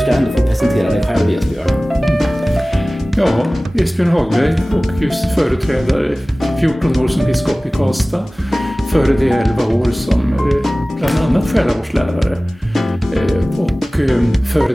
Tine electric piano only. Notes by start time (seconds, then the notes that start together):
0.10 F3 A#3 C#4 D#4 G4
0.63 F3 A#3 C#4 D#4 G#4
1.14 F3 A#3 C#4 D#4 A#4
1.68 E3 A#3 C4 D4 G4
2.20 E3 A#3 C4 D4 A4
2.72 E3 A#3 C4 D4 G4
3.25 E3 A#3 C4 D4 A#4
4.30 F3 A3 C4 E4 G4
4.58 F3 A3 C4 E4 A4
4.71 E3 F3 A3 C4 A4
5.63 F3 A3 C4 E4 G4
6.40 E3 B3 C4 D4 G4
6.69 E3 B3 C4 D4 A4
6.83 E3 B3 C4 D4 G4
7.73 E3 B3 C4 D4 G4
8.52 G#3 A#3 C4 D#4 G4
8.78 G#3 A#3 C4 D#4 G4
8.92 G#3 A#3 C4 D#4 G4
9.83 G#3 A#3 C4 D#4 G4
10.64 E3 A#3 C4 D4 G4
10.89 E3 A#3 C4 D4 G4
11.04 E3 A#3 C4 D4 A4
11.95 E3 A#3 C4 D4 G4
12.76 F3 A3 C4 E4 G4
13.02 F3 A3 C4 E4 G4
13.16 F3 A3 C4 E4 G4
14.09 F3 A3 C4 E4 A4